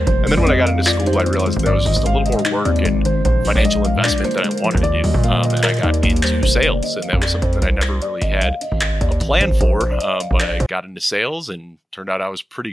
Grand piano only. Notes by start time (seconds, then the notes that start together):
0.07 C5
0.37 D5
0.47 D#5
0.66 F5
0.87 D5
1.07 C5
1.66 D5
1.85 D#5
2.06 F5
2.26 D#5
2.65 D5
3.05 C5
3.25 C5
3.56 D5
3.65 D#5
3.84 F5
4.04 D5
4.24 C5
4.83 D5
5.04 D#5
5.23 F5
5.44 D#5
5.83 D5
6.23 C5
6.43 C5
6.73 D5
6.83 D#5
7.02 F5
7.23 D5
7.42 C5
8.02 D5
8.21 D#5
8.42 F5
8.61 D#5
9.01 D5
9.41 C5
9.61 C5
9.91 D5
10.00 D#5
10.40 D5
10.60 C5